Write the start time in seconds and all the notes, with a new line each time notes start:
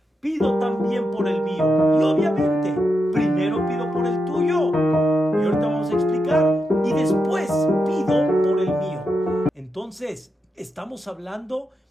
0.40 G3 G4 A#4
0.79 G3 G4 A#4
1.19 G3 G4 A#4
1.59 D#3 D#4 D#5
1.78 D#3 D#4 D#5
2.18 G3 G4 A4
2.37 D3 D4 D5
2.76 F#3 F#4 A4
3.16 D3 D4 D5
3.55 F3 F4 G4
3.94 F3 F4 G4
4.34 F3 F4 G4
4.73 D#3 D#4 D#5
4.93 D#3 D#4 D#5
5.32 G#3 G#4 C5
5.52 D3 D4 D5
5.91 F3 F4 G#4
6.30 D#3 D#4 D#5
6.70 G3 G4 A#4
6.90 D#3 D#4 D#5
7.09 G3 G4 A#4
7.49 D#3 D#4 D#5
7.68 G3 G4 A#4
8.08 D3 D4 D5
8.28 F#3 F#4 A4
8.67 D3 D4 D5
9.06 F#3 F#4 A4
9.26 F#3 F#4 A4
9.45 D3 D4